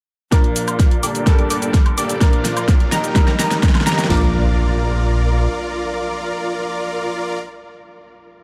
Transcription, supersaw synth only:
0.32 1.00 F4 medium
0.32 1.00 A#4 medium
0.32 1.00 D5 medium
1.03 1.36 A#3 medium
1.03 1.36 D4 medium
1.03 1.36 G4 medium
1.03 1.36 A4 medium
1.03 1.36 D5 loud
1.39 1.49 A#3 medium
1.39 1.49 D4 medium
1.39 1.49 G4 medium
1.39 1.49 A4 medium
1.39 1.49 D5 medium
1.50 1.78 A#3 medium
1.50 1.78 D4 medium
1.50 1.78 G4 medium
1.50 1.78 A4 medium
1.50 1.78 D5 loud
1.98 2.18 A#3 medium
1.98 2.18 D4 medium
1.98 2.18 G4 medium
1.98 2.18 A4 medium
1.98 2.18 D5 loud
2.21 2.89 F4 medium
2.21 2.89 A#4 medium
2.21 2.89 D5 medium
2.92 3.25 D#4 loud
2.92 3.25 G4 medium
2.92 3.25 A#4 loud
3.28 3.38 D#4 medium
3.28 3.38 G4 medium
3.28 3.38 A#4 medium
3.39 3.67 D#4 loud
3.39 3.67 G4 medium
3.39 3.67 A#4 loud
3.87 4.07 D#4 medium
3.87 4.07 G4 medium
3.87 4.07 A#4 loud
4.10 7.39 F4 medium
4.10 7.39 A#4 medium
4.10 7.39 D5 medium

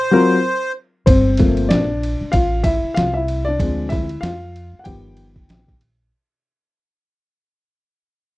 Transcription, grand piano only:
0.11 0.35 F#3 medium
0.11 0.36 C4 medium
0.11 0.36 F4 medium
0.11 0.36 A#4 medium
1.06 1.39 C4 medium
1.06 1.71 C5 medium
1.39 1.83 F3 soft
1.39 1.83 A3 soft
1.39 1.83 A#3 medium
1.39 1.83 C4 medium
1.69 2.30 D4 medium
1.69 2.34 D5 medium
2.32 2.64 F4 medium
2.32 2.62 F5 medium
2.63 2.95 E4 medium
2.63 2.97 E5 medium
2.94 3.14 F4 medium
2.94 3.13 F5 medium
3.14 3.45 E4 medium
3.14 3.47 E5 medium
3.45 3.89 D4 medium
3.45 3.91 D5 medium
3.60 4.04 F3 medium
3.60 4.04 G#3 medium
3.60 4.04 C4 medium
3.89 4.21 E4 medium
3.89 4.22 E5 medium
4.21 4.77 F4 medium
4.21 4.81 F5 medium
4.79 4.85 F#5 medium
4.84 5.76 D#3 soft
4.84 5.77 F3 soft
4.84 5.77 B3 medium
4.84 5.77 G4 medium
4.84 5.76 G5 medium

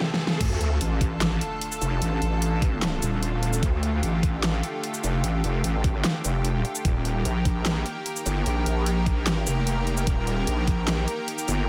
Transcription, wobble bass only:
0.41 0.79 D2 medium
0.81 1.40 A1 medium
1.81 2.00 F1 loud
2.02 2.20 A1 loud
2.22 3.01 A1 loud
3.02 3.61 D#1 medium
3.63 4.01 D2 loud
4.03 4.62 A1 loud
5.04 5.22 F1 loud
5.24 5.42 A1 medium
5.44 5.63 F1 loud
5.64 6.03 A1 loud
6.25 6.63 F1 loud
6.85 7.24 D#1 medium
7.25 7.84 A#1 loud
8.26 8.44 G1 loud
8.46 8.65 A#1 medium
8.66 9.22 A#1 loud
9.22 9.45 A1 loud
9.47 10.05 F1 loud
10.07 10.46 D#1 medium
10.47 11.06 A#1 loud
11.48 11.67 G1 loud

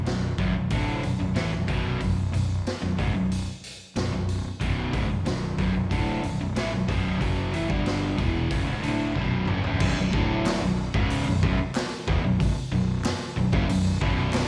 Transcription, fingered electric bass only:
0.07 0.37 B0 medium
0.39 0.54 B0 medium
0.55 0.70 B0 medium
0.71 1.01 D1 medium
1.04 1.19 B0 medium
1.20 1.35 B0 medium
1.36 1.51 A1 medium
1.53 1.68 B0 medium
1.68 1.99 B0 medium
2.01 2.31 B0 medium
2.34 2.64 B0 medium
2.83 2.98 B0 medium
2.99 3.14 C#1 medium
3.15 3.45 B0 medium
3.96 4.11 B0 medium
4.13 4.43 B0 medium
4.61 4.91 B0 medium
4.93 5.09 C#1 medium
5.11 5.25 B0 medium
5.27 5.57 B0 medium
5.58 5.74 B0 medium
5.75 5.90 B0 medium
5.91 6.22 D1 medium
6.24 6.39 B0 medium
6.40 6.55 B0 medium
6.57 6.72 A1 medium
6.73 6.88 B0 medium
6.88 7.19 B0 medium
7.21 7.51 F#1 medium
7.54 7.69 A1 medium
7.70 8.15 G1 medium
8.19 8.49 E1 medium
8.51 8.66 F#1 medium
8.68 8.83 C#1 medium
8.84 9.14 D1 medium
9.16 9.46 B0 medium
9.49 9.64 F#1 medium
9.65 9.80 B0 medium
9.81 9.96 B0 medium
9.97 10.12 B0 medium
10.13 10.58 D1 loud
10.63 10.92 B0 medium
10.94 11.24 C#1 loud
11.27 11.42 B0 medium
11.43 11.58 B0 medium
12.08 12.23 E1 medium
12.24 12.54 B0 medium
12.72 13.02 B0 medium
13.37 13.52 B0 medium
13.53 13.68 F#1 medium
13.69 13.99 B0 medium
14.02 14.47 B0 medium

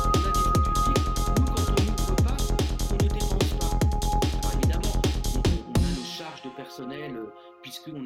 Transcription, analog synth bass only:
0.04 0.11 F1 medium
0.24 0.31 F1 medium
0.34 0.42 F1 loud
0.45 0.52 F1 medium
0.65 0.72 D#1 medium
0.75 0.83 F1 loud
0.85 0.93 F1 medium
1.06 1.13 F1 medium
1.16 1.23 F1 loud
1.26 1.34 F1 loud
1.47 1.54 F1 medium
1.57 1.64 F2 loud
1.67 1.74 G1 loud
1.88 1.95 F1 medium
1.98 2.05 F1 loud
2.08 2.15 F1 medium
2.28 2.36 F1 medium
2.39 2.46 F1 loud
2.49 2.56 F1 medium
2.69 2.76 F1 medium
2.79 2.87 F1 loud
2.90 2.97 F1 medium
3.10 3.17 F1 medium
3.20 3.27 F1 loud
3.30 3.38 F1 medium
3.51 3.58 F1 medium
3.61 3.68 F1 loud
3.71 3.78 F1 medium
3.92 3.99 D#1 medium
4.02 4.09 F1 loud
4.12 4.19 F1 medium
4.32 4.40 F1 medium
4.43 4.50 F1 loud
4.53 4.60 F1 medium
4.73 4.80 F1 medium
4.83 4.91 F1 loud
4.94 5.01 F1 loud
5.14 5.21 F1 medium
5.24 5.31 D#1 loud
5.34 5.42 F1 medium
5.45 5.56 F1 loud
5.75 5.94 F1 loud

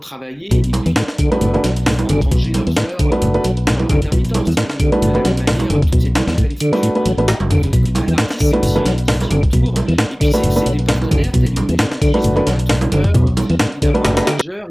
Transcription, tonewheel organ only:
0.51 0.63 B2 loud
0.86 0.92 E3 medium
0.96 1.03 A2 medium
1.19 1.30 D3 loud
1.41 1.48 A2 medium
1.64 1.71 F#3 medium
1.87 1.93 A2 medium
2.09 2.21 D3 loud
2.32 2.43 B2 medium
2.67 2.72 E3 medium
2.77 2.84 A2 medium
2.99 3.11 D3 loud
3.22 3.29 A2 medium
3.45 3.51 F#3 medium
3.67 3.74 A2 medium
3.89 4.01 D3 loud
4.12 4.24 B2 loud
4.47 4.53 E3 medium
4.57 4.64 A2 medium
4.80 4.91 D3 loud
5.03 5.09 A2 medium
5.25 5.32 F#3 medium
5.47 5.54 A2 medium
5.70 5.81 D3 loud
5.93 6.04 B2 loud
6.28 6.33 E3 medium
6.38 6.45 A2 medium
6.61 6.72 D3 loud
6.83 6.90 A2 medium
7.05 7.12 F#3 medium
7.28 7.35 A2 medium
7.51 7.62 D3 medium
7.73 7.85 B2 loud
8.08 8.14 E3 medium
8.18 8.25 A2 medium
8.40 8.52 D3 loud
8.63 8.70 A2 medium
8.86 8.93 F#3 medium
9.09 9.15 A2 medium
9.31 9.42 D3 loud
9.53 9.65 B2 loud
9.88 9.94 E3 medium
9.98 10.05 A2 medium
10.20 10.32 D3 loud
10.43 10.50 A2 medium
10.66 10.73 F#3 medium
10.89 10.96 A2 medium
11.11 11.22 D3 loud
11.33 11.46 B2 loud
11.69 11.74 E3 medium
11.79 11.86 A2 medium
12.02 12.13 D3 loud
12.24 12.31 A2 medium
12.47 12.53 F#3 medium
12.70 12.76 A2 medium
12.92 13.03 D3 loud
13.15 13.26 B2 loud
13.50 13.55 E3 medium
13.60 13.67 A2 medium
13.82 13.93 D3 loud
14.05 14.12 A2 medium
14.27 14.39 D3 medium

